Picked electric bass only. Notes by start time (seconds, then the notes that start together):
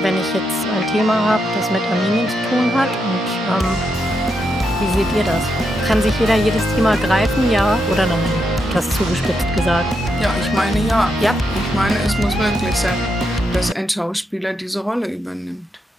3.60 F1
3.76 F1
3.93 F1
4.09 F1
4.25 F1
4.42 F1
4.61 A#1
4.75 F1
4.94 F1
5.09 D#2
5.25 F1
5.42 F1
5.58 F1
5.74 F1
5.93 C2
6.09 G#1
6.25 G#1
6.41 G#1
6.57 G#1
6.75 G#1
6.92 G#1
7.08 G#1
7.25 C2
7.41 G#1
7.58 G#1
7.75 F2
7.91 G#1
8.09 G#1
8.25 G#1
8.42 G#1
8.58 D#2
8.75 D#2
8.91 F1
9.06 F1
9.23 F1
9.40 F1
9.58 F1
9.90 F1
10.07 F2
10.24 D#2
10.39 D#2
10.56 D#2
10.73 D#2
10.90 D#2
11.22 D#2
11.40 F1
11.55 F1
11.72 F1
11.88 F1
12.06 F1
12.23 F1
12.55 F1
12.72 A#1
12.89 A#1
13.06 A#1
13.22 A#1
13.38 A#1
13.54 A#1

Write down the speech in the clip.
Wenn ich jetzt ein Thema habe, das mit Armenien zu tun hat und ähm, wie seht ihr das? Kann sich jeder jedes Thema greifen, ja oder nein? Etwas zugespitzt gesagt. Ja, ich meine ja. Ja. Ich meine, es muss möglich sein, dass ein Schauspieler diese Rolle übernimmt